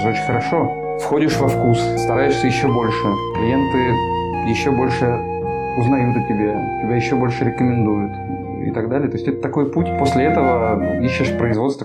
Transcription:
Already playing: harp G#1 C#4 A#4 B4, flute F#5
0.10 harp C#5
0.34 harp C#4
0.58 harp A#4
0.83 harp C#5
1.05 harp A#4
1.29 harp A#1, flute F5
1.55 harp C5
1.81 harp A#4
1.97 flute G5
2.06 harp C5
2.33 harp D4
2.57 harp A#4
2.68 flute C6
2.83 harp C5
3.09 harp A#4
3.32 harp F2, flute A#5
3.58 harp C5
3.83 harp A#4
4.06 harp C5
4.32 harp D4, flute G#5
4.58 harp A#4
4.86 harp C5
5.13 harp A#4
5.41 harp C2, flute G#5
5.69 harp C5
5.97 harp A#4
6.24 harp C5
6.51 harp F4, flute G5
6.79 harp A#4
7.06 harp C5
7.34 harp A#4
7.63 harp G2
7.90 harp C5
8.16 harp A#4
8.43 harp C5
8.70 harp F4
8.96 harp A#4
9.24 harp C5
9.51 harp A#4
9.78 harp F2, flute F5
10.29 harp G#3 F4 C5 D#5
10.79 flute D#5
11.02 flute C5
11.26 harp G#3 F4 C5 D#5, flute D5

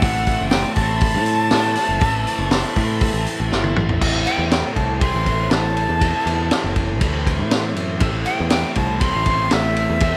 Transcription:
Already playing: transistor combo organ E4 A4 C5 A5
0.00 picked electric bass A1, overdriven electric guitar A2 E3 A3 C4 E4, flute F#5, kick, open hi-hat
0.27 kick, open hi-hat
0.41 picked electric bass F#1
0.49 flute G5, snare, open hi-hat
0.75 picked electric bass A1, overdriven electric guitar A2 E3 A3 C4 E4, flute A5, kick, open hi-hat
1.01 kick, open hi-hat
1.15 picked electric bass A2
1.26 open hi-hat
1.51 overdriven electric guitar A2 E3 A3 C4 E4, picked electric bass A2, snare, open hi-hat
1.75 snare, open hi-hat
1.89 picked electric bass F#1
2.01 picked electric bass A1, overdriven electric guitar A2 E3 A3 C4 E4, kick, open hi-hat
2.27 open hi-hat
2.39 picked electric bass F#1
2.51 snare, open hi-hat
2.76 picked electric bass A2, overdriven electric guitar E3 A3 C4 E4, kick, open hi-hat
2.80 overdriven electric guitar A2
3.01 kick, open hi-hat
3.13 picked electric bass A1
3.26 open hi-hat
3.40 picked electric bass A1
3.51 picked electric bass G1, overdriven electric guitar A2 E3 A3 C4 E4, snare
3.64 high tom
3.76 picked electric bass A1, mid tom
3.89 floor tom
4.00 picked electric bass A1, overdriven electric guitar A2 E3 C4 E4 A4, transistor combo organ E3 C4 A4 C5, kick, crash
4.25 flute G5, ride
4.38 picked electric bass E2
4.50 flute G5, snare, ride
4.75 picked electric bass C2, flute A5, kick, ride
5.00 overdriven electric guitar A2 E3 C4 E4 A4, flute C6, kick, ride
5.15 picked electric bass A1
5.26 kick, ride
5.50 picked electric bass A1, flute A5, snare, ride
5.77 ride
5.89 picked electric bass E2
6.00 overdriven electric guitar A2 E3 C4 E4 A4, kick, ride
6.26 picked electric bass E2, ride
6.51 snare, ride
6.64 picked electric bass F#1
6.76 kick, ride
7.00 picked electric bass D2, overdriven electric guitar A2 E3 C4 E4 A4, kick, ride
7.27 kick, ride
7.39 picked electric bass A2
7.51 snare, ride
7.76 picked electric bass F#2, ride
8.00 picked electric bass A1, overdriven electric guitar A2 E3 C4 E4 A4, kick, ride
8.26 flute G5, ride
8.40 picked electric bass E2
8.50 flute G5, snare, ride
8.75 picked electric bass C2, flute A5, kick, ride
9.00 overdriven electric guitar A2 E3 C4 E4 A4, flute C6, kick, ride
9.15 picked electric bass A1
9.26 kick, ride
9.51 picked electric bass A1, flute E5, snare, ride
9.77 ride
9.90 picked electric bass E2
10.00 overdriven electric guitar A2 E3 C4 E4 A4, kick, ride

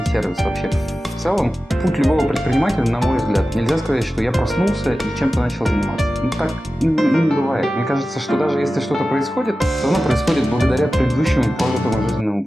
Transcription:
Already playing: grand piano A#3 D4 G4 D5 F5
0.06 fingered electric bass A#1, kick, closed hi-hat
0.23 closed hi-hat
0.38 fingered electric bass G1, grand piano A#3 D4 G4 D5 G5, kick, closed hi-hat
0.56 closed hi-hat
0.72 fingered electric bass G1, kick, closed hi-hat
0.88 closed hi-hat
1.05 fingered electric bass A#1, cross-stick, closed hi-hat
1.22 closed hi-hat
1.37 fingered electric bass F1, closed hi-hat
1.54 closed hi-hat
1.70 fingered electric bass G1, grand piano A3 C4 F4 C5, kick, closed hi-hat
1.87 closed hi-hat
2.03 fingered electric bass G1, grand piano D#5, kick, closed hi-hat
2.19 grand piano F5, closed hi-hat
2.35 fingered electric bass G1, grand piano F5, cross-stick, closed hi-hat
2.52 grand piano G5, closed hi-hat
2.69 fingered electric bass A1, closed hi-hat
2.86 closed hi-hat
3.01 fingered electric bass G1, grand piano A3 C4 F4 D5 A5, kick, closed hi-hat
3.19 closed hi-hat
3.35 fingered electric bass G1, kick, closed hi-hat
3.52 closed hi-hat
3.68 fingered electric bass A1, cross-stick, closed hi-hat
3.86 closed hi-hat
4.01 fingered electric bass F1, closed hi-hat
4.18 closed hi-hat
4.34 fingered electric bass G1, grand piano A#3 D4 F4 C5, kick, closed hi-hat
4.50 grand piano A#4, closed hi-hat
4.67 fingered electric bass G1, closed hi-hat
4.84 closed hi-hat
4.99 fingered electric bass G1, grand piano A#4, cross-stick, closed hi-hat
5.17 closed hi-hat
5.33 fingered electric bass A1, kick, closed hi-hat
5.50 closed hi-hat
5.65 fingered electric bass G1, grand piano A#3 D4 F4 A#4, kick, closed hi-hat
5.83 closed hi-hat
5.98 fingered electric bass G1, grand piano D5, kick, closed hi-hat
6.16 closed hi-hat
6.32 fingered electric bass A#1, cross-stick, closed hi-hat
6.49 closed hi-hat
6.65 fingered electric bass F1, closed hi-hat
6.81 closed hi-hat
6.97 grand piano G2 A3 D4 F4 C5
7.05 grand piano D5
7.14 grand piano A#4
7.31 grand piano A4
7.63 grand piano G4
8.28 grand piano G2 A3 D4 F4 D5
8.94 grand piano A4
9.60 fingered electric bass D2, analog synth pad C3 F#3 A3 D4, grand piano A3 D4 F#4 C5, kick, closed hi-hat, crash
9.78 closed hi-hat
9.94 fingered electric bass D2, grand piano A3 D4 F#4 D5, closed hi-hat
10.10 grand piano D5, kick, closed hi-hat
10.27 fingered electric bass D2, snare, closed hi-hat, tambourine
10.44 closed hi-hat
10.60 fingered electric bass F#2, grand piano D5, kick, closed hi-hat
10.77 closed hi-hat
10.93 fingered electric bass D2, grand piano C5, kick, closed hi-hat
11.10 closed hi-hat
11.25 fingered electric bass D2, grand piano C5, kick, closed hi-hat
11.43 closed hi-hat
11.59 fingered electric bass F#2, grand piano A4, snare, closed hi-hat, tambourine
11.76 closed hi-hat
11.92 fingered electric bass C2, closed hi-hat
12.09 closed hi-hat

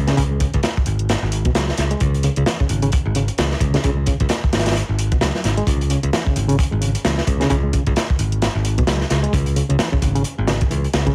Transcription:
0.07 reed electric piano C#3, snare, closed hi-hat
0.17 picked electric bass C#2, reed electric piano C#3, kick, closed hi-hat
0.31 reed electric piano G#3
0.40 reed electric piano C#3, kick, closed hi-hat
0.54 picked electric bass C#2, kick, closed hi-hat
0.63 snare, closed hi-hat
0.77 kick
0.86 picked electric bass G#1, closed hi-hat
0.99 closed hi-hat
1.09 snare, closed hi-hat
1.22 picked electric bass G#1
1.32 closed hi-hat
1.45 reed electric piano B2, kick, closed hi-hat
1.55 picked electric bass C#2, reed electric piano F#3, snare, closed hi-hat
1.69 snare
1.78 picked electric bass C#2, reed electric piano C#3, snare, closed hi-hat
1.91 reed electric piano G#3, closed hi-hat
2.00 picked electric bass C#2, reed electric piano C#3, kick, closed hi-hat
2.14 closed hi-hat
2.23 reed electric piano C#3, closed hi-hat
2.36 picked electric bass C#2, reed electric piano C#3, closed hi-hat
2.46 reed electric piano E3, snare, closed hi-hat
2.60 reed electric piano C#3, kick
2.69 picked electric bass G#1, closed hi-hat
2.82 reed electric piano C#3, closed hi-hat
2.92 kick, closed hi-hat
3.06 picked electric bass G#1, reed electric piano G#3
3.15 reed electric piano C#3, closed hi-hat
3.28 muted picked electric bass stroke, closed hi-hat
3.38 picked electric bass C#2, reed electric piano E3, snare, closed hi-hat
3.51 snare
3.60 picked electric bass C#2, reed electric piano C#3, kick, closed hi-hat
3.74 reed electric piano C#3, snare, closed hi-hat
3.84 picked electric bass C#2, reed electric piano C#3, kick, closed hi-hat
3.97 reed electric piano G#3
4.06 reed electric piano C#3, kick, closed hi-hat
4.20 picked electric bass C#2, kick, closed hi-hat
4.29 snare, closed hi-hat
4.44 kick
4.53 picked electric bass G#1, snare, closed hi-hat
4.59 snare, closed hi-hat
4.66 snare, closed hi-hat
4.71 snare, closed hi-hat
4.76 closed hi-hat
4.89 picked electric bass G#1
4.99 closed hi-hat
5.11 reed electric piano B2, muted picked electric bass stroke, kick, closed hi-hat
5.21 picked electric bass C#2, reed electric piano F#3, snare, closed hi-hat
5.35 snare
5.44 picked electric bass G#1, reed electric piano C#3, snare, closed hi-hat
5.57 reed electric piano G#3, closed hi-hat
5.67 picked electric bass C#2, reed electric piano C#3, kick, closed hi-hat
5.81 closed hi-hat
5.90 reed electric piano C#3, closed hi-hat
6.03 picked electric bass C#2, reed electric piano C#3, closed hi-hat
6.13 reed electric piano E3, snare, closed hi-hat
6.26 reed electric piano C#3, kick
6.36 picked electric bass G#1, closed hi-hat
6.48 reed electric piano C#3, closed hi-hat
6.59 kick, closed hi-hat
6.71 picked electric bass G#1, reed electric piano G#3
6.81 reed electric piano C#3, closed hi-hat
6.95 muted picked electric bass stroke, closed hi-hat
7.05 picked electric bass C#2, reed electric piano E3, snare, closed hi-hat
7.18 snare
7.27 picked electric bass C#2, reed electric piano C#3, kick, closed hi-hat
7.40 reed electric piano C#3, snare, closed hi-hat
7.50 picked electric bass C#2, reed electric piano C#3, kick, closed hi-hat
7.63 reed electric piano G#3
7.73 reed electric piano C#3, kick, closed hi-hat
7.87 picked electric bass C#2, kick, closed hi-hat
7.96 snare, closed hi-hat
8.10 kick
8.19 picked electric bass G#1, closed hi-hat
8.32 closed hi-hat
8.42 snare, closed hi-hat
8.55 picked electric bass G#1
8.65 closed hi-hat
8.78 reed electric piano B2, muted picked electric bass stroke, kick, closed hi-hat
8.87 picked electric bass C#2, reed electric piano F#3, snare, closed hi-hat
9.01 snare
9.10 picked electric bass C#2, reed electric piano C#3, snare, closed hi-hat
9.23 reed electric piano G#3, closed hi-hat
9.33 picked electric bass C#2, reed electric piano C#3, kick, closed hi-hat
9.46 closed hi-hat
9.56 reed electric piano C#3, closed hi-hat
9.69 picked electric bass C#2, reed electric piano C#3, closed hi-hat
9.79 reed electric piano E3, snare, closed hi-hat
9.92 reed electric piano C#3, kick
10.02 picked electric bass G#1, kick, closed hi-hat
10.15 reed electric piano C#3, closed hi-hat
10.24 muted picked electric bass stroke, closed hi-hat
10.38 picked electric bass G#1, reed electric piano G#3
10.47 reed electric piano C#3, snare, closed hi-hat
10.61 muted picked electric bass stroke, kick, closed hi-hat
10.70 picked electric bass C#2, reed electric piano E3, closed hi-hat
10.84 closed hi-hat
10.93 picked electric bass C#2, reed electric piano C#3, snare, closed hi-hat
11.06 reed electric piano C#3, kick, closed hi-hat

